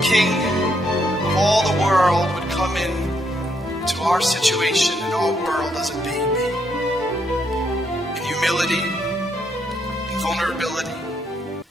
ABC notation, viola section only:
X:1
M:3/4
L:1/16
Q:1/4=156
K:C
V:1 name="Viola section"
[A,^F]2 [C^D]2 [A,F]2 [CD]2 [A,F]2 [CD]2 | [F,F]2 [G,D]2 [E,E]2 [G,C]2 [F,F]2 [G,D]2 | [E,E]2 [G,C]2 [E,E]2 [G,C]2 [E,E]2 [G,C]2 | E2 F2 G2 B2 A3 G |
F2 A2 G2 F2 E2 F2 | G2 A2 B2 c2 B3 A | G2 B2 A2 G2 F2 G2 | B4 e4 d4 |
c2 B2 c8 | C2 E2 F2 A2 G2 D2 |]